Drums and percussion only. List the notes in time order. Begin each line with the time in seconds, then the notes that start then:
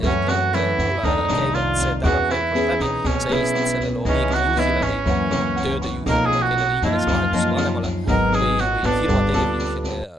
0.03 kick, snare
0.28 cross-stick, snare
0.53 snare
0.78 kick, snare
1.03 kick, snare
1.28 cross-stick, snare
1.54 snare
1.79 kick, snare
2.04 kick, cross-stick, snare
2.29 snare
2.54 snare
2.79 kick, snare
3.05 kick, cross-stick, snare
3.30 snare
3.55 cross-stick, snare
3.80 kick, snare
4.05 kick, snare
4.30 cross-stick, snare
4.56 snare
4.81 kick, snare
5.06 kick, snare
5.31 cross-stick, snare
5.56 snare
5.81 kick, snare
6.06 kick, cross-stick, snare
6.31 snare
6.57 snare
6.82 kick, snare
7.07 kick, cross-stick, snare
7.32 snare
7.57 cross-stick, snare
7.82 kick, snare
8.07 kick, snare
8.32 cross-stick, snare
8.58 snare
8.83 kick, snare
9.08 kick, snare
9.33 cross-stick, snare
9.59 snare
9.84 kick, snare